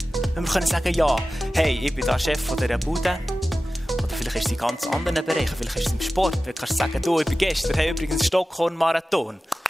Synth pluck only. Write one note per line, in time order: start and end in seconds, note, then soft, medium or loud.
0.14 0.19 B4 medium
0.38 0.41 E4 medium
0.61 0.66 E4 medium
1.08 1.13 E4 medium
1.17 1.25 E4 loud
1.41 1.44 G4 medium
1.64 1.69 E4 medium
2.02 2.07 B4 medium
2.25 2.29 E4 medium
2.49 2.54 E4 medium
2.95 3.01 E4 medium
3.05 3.12 E4 loud
3.28 3.31 G4 medium
3.52 3.57 E4 medium
3.89 3.94 B4 medium
4.13 4.16 E4 medium
4.36 4.41 E4 medium
4.83 4.86 D4 medium
4.93 4.95 B3 medium
5.16 5.19 E4 medium
5.30 5.33 G4 loud
5.39 5.44 E4 medium
5.77 5.82 B4 medium
6.00 6.04 E4 medium
6.24 6.29 E4 medium
6.71 6.76 E4 medium
6.80 6.87 E4 loud
7.04 7.06 G4 medium
7.27 7.32 E4 medium
7.64 7.69 B4 medium
7.88 7.91 E4 medium
8.11 8.16 E4 medium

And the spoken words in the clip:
Wenn wir können sagen, ja, hey, ich bin da Chef von dieser Bude, oder vielleicht ist es in ganz anderen Bereichen, vielleicht ist es im Sport. Du kannst sagen, du, ich bin gestern, hey, übrigens Stockholm-Marathon.